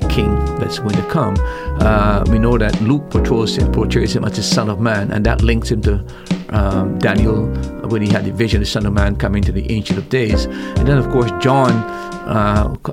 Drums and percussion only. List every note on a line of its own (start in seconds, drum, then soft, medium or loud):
0.01 kick loud
0.01 closed hi-hat medium
0.47 closed hi-hat medium
0.74 closed hi-hat soft
0.89 closed hi-hat medium
0.93 snare loud
1.36 kick medium
1.36 closed hi-hat medium
1.80 kick medium
1.80 closed hi-hat loud
2.26 kick medium
2.26 closed hi-hat medium
2.52 closed hi-hat soft
2.69 closed hi-hat medium
2.73 snare loud
3.12 kick medium
3.12 closed hi-hat medium
3.60 kick loud
3.60 closed hi-hat medium
4.06 closed hi-hat medium
4.32 closed hi-hat soft
4.48 closed hi-hat medium
4.52 snare loud
4.95 snare soft
4.95 closed hi-hat medium
5.39 kick medium
5.39 closed hi-hat medium
5.83 kick medium
5.83 closed hi-hat medium
6.09 closed hi-hat soft
6.26 closed hi-hat medium
6.31 snare loud
6.56 kick medium
6.71 closed hi-hat medium
7.18 kick loud
7.18 closed hi-hat medium
7.63 closed hi-hat medium
7.90 closed hi-hat soft
8.06 closed hi-hat medium
8.10 snare loud
8.53 kick medium
8.53 closed hi-hat medium
8.81 closed hi-hat soft
8.98 kick medium
8.98 closed hi-hat medium
9.43 kick medium
9.43 closed hi-hat medium
9.69 closed hi-hat soft
9.86 closed hi-hat medium
9.90 snare loud
10.29 kick medium
10.29 closed hi-hat medium
10.62 closed hi-hat soft
10.76 kick loud
10.76 closed hi-hat medium
11.22 closed hi-hat medium
11.49 closed hi-hat soft
11.65 closed hi-hat medium
11.69 snare loud
12.12 snare soft
12.12 closed hi-hat medium
12.56 kick medium
12.56 closed hi-hat medium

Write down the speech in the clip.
king that's going to come. Uh, we know that Luke portrays, portrays him as the Son of Man, and that links him to um, Daniel uh, when he had the vision, of the Son of Man coming to the Ancient of Days. And then, of course, John uh,